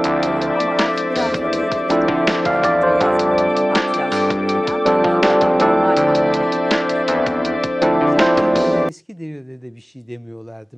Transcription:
<<
  \new Staff \with { instrumentName = "Ambient pad" } { \time 4/4 \key d \minor \tempo 4 = 81 << { d'''1~ | d'''1~ | d'''1 | } \\ { <c'' d'' e''>1 | <a' g''>2.~ <a' g''>8 <c'' d'' e''>8~ | <c'' d'' e''>1 | } >> }
  \new Staff \with { instrumentName = "Tine electric piano" } { \time 4/4 \key d \minor << { r2. r16 <d'' f''>16 d''16 <a' c''>16~ | <a' c''>16 r2. r8. | r1 | } \\ { <f c' d' e' a'>4 r4. <f c' d' e' a'>8 r4 | <g c' d' f' a'>4. r4 <g c' d' f' a'>8 <g c' d' f' g'>8 <f c' d' e' a'>8~ | <f c' d' e' a'>4 r4. <f c' d' e' a'>8 <f c' d' e' c''>4 | } >> }
  \new Staff \with { instrumentName = "Analog synth bass" } { \clef bass \time 4/4 \key d \minor d,8. e,16 r8 e,8. r16 d,16 d16 r16 d,16 e,8 | f,8. g,16 r8 g,8. r16 f,16 f16 r16 f,16 d,8 | d,8. e,16 r8 e,8. r16 d,16 d16 r16 d,16 e,8 | }
  \new DrumStaff \with { instrumentName = "Drums" } \drummode { \time 4/4 hh16 hh16 hh16 hh16 <hh sn>16 hh16 hho16 <hh bd>16 hh16 <hh bd>16 hh16 bd16 <hh sn>16 <hh bd>16 <hh bd>8 | <hh bd>16 hh16 hh16 hh16 <hh sn>16 hh16 hho16 <hh bd>16 hh16 <hh bd>16 hh16 bd16 <hh sn>16 <hh bd>16 hh8 | hh16 hh16 hh16 hh16 <hh sn>16 hh16 hh16 <hh bd>16 hh16 <hh bd>16 hh8 <hh sn>16 <hh bd>16 <hho bd>8 | }
>>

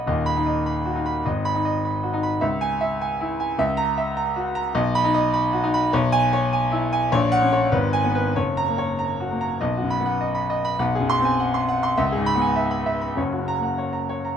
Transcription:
<<
  \new Staff \with { instrumentName = "Grand piano" } { \time 2/4 \key b \major \tempo 4 = 101 << { \tuplet 3/2 { r8 b''4 } r4 | \tuplet 3/2 { r8 b''4 } r4 | \tuplet 3/2 { r8 gis''4 } r4 | \tuplet 3/2 { r8 ais''4 } r4 |
\tuplet 3/2 { r8 b''4 } r4 | \tuplet 3/2 { r8 gis''4 } r4 | \tuplet 3/2 { r8 fis''4 r8 gis''4 } | \tuplet 3/2 { r8 ais''4 } r4 |
r8 b''8 r4 | r8 bis''8 r4 | r8 b''8 r4 | r8 ais''8 r4 | } \\ { \tuplet 3/2 { dis''4 dis''8 b''8 fis'8 b''8 } | \tuplet 3/2 { dis''4 dis''8 b''8 fis'8 b''8 } | \tuplet 3/2 { e''4 e''8 gis''8 e'8 gis''8 } | \tuplet 3/2 { e''4 e''8 ais''8 fis'8 ais''8 } |
\tuplet 3/2 { dis''4 dis''8 b''8 fis'8 b''8 } | \tuplet 3/2 { cis''4 cis''8 gis''8 e'8 gis''8 } | \tuplet 3/2 { cis''4 cis''8 b'4 b'8 } | \tuplet 3/2 { cis''4 cis''8 ais''8 fis'8 ais''8 } |
dis''16 fis'8 fis''16 dis''16 b''16 dis''16 b''16 | fis''16 gis'8 gis''16 fis''16 bis''16 fis''16 bis''16 | e''16 gis'8 gis''16 e''16 b''16 e''16 b''16 | cis''16 fis'8 fis''16 cis''16 ais''16 cis''16 ais''16 | } >> }
  \new Staff \with { instrumentName = "Grand piano" } { \clef bass \time 2/4 \key b \major <dis,, dis,>8 dis'8 r8 dis'8 | gis,,8 dis'8 r8 dis'8 | cis,2 | cis,2 |
b,,8 dis'8 r8 dis'8 | b,,2 | ais,,8 cis'8 gis,,8 b8 | fis,,8 ais8 r8 ais8 |
\tuplet 3/2 { b,,8 fis,8 b8 } r4 | \tuplet 3/2 { b,,8 fis,8 bis8 } r4 | \tuplet 3/2 { cis,8 gis,8 b8 } r4 | \tuplet 3/2 { <fis,, fis,>8 cis8 ais8 } r4 | }
>>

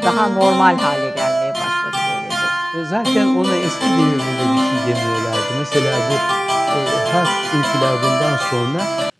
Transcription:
\new Staff \with { instrumentName = "Harpsichord" } { \time 4/4 \key c \mixolydian \tempo 4 = 79 << { bes8 c'8 d'8 e'8 f'8 g'8 f'4 | c''8 b'8 a'8 g'8 f'8 c''8 b'8 a'8 | f'8 g'8 a'8 b'8 c''8 d''8 c''4 | } \\ { r1 | c'8 d'16 e'16 c'16 d'16 e'16 c'16 d'16 e'16 f'16 e'16 d'8 d'16 e'16 | r16 g'16 e'16 d'16 e'16 f'16 g'16 f'16 e'16 d'16 e'16 f'16 g'8 e'16 d'16 | } >> }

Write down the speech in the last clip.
daha normal hale gelmeye başladı böylece. E, Zaten ona eski devirde de bir şey demiyorlardı. Mesela bu harf inkılabından sonra